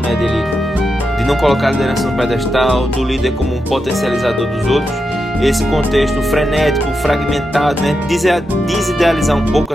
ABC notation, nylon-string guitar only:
X:1
M:4/4
L:1/8
Q:1/4=124
K:Eb
V:1 name="Nylon-string guitar"
[E,G,G]2 [E,G,DG] [G,DG] z [A,DF]2 [A,DF] | [C,E,A,CF]2 [E,A,CF] [E,A,CF] z [A,DF]2 [A,DF] | [E,G,G]2 [E,G,DG] [G,DG] z [A,DF]2 [A,DF] | [C,E,A,CF]2 [E,A,CF] [E,A,CF] z [A,DF]2 [A,DF] |
[E,G,DG]2 [E,G,DG] [G,DG] z [A,DF]2 [A,DF] |]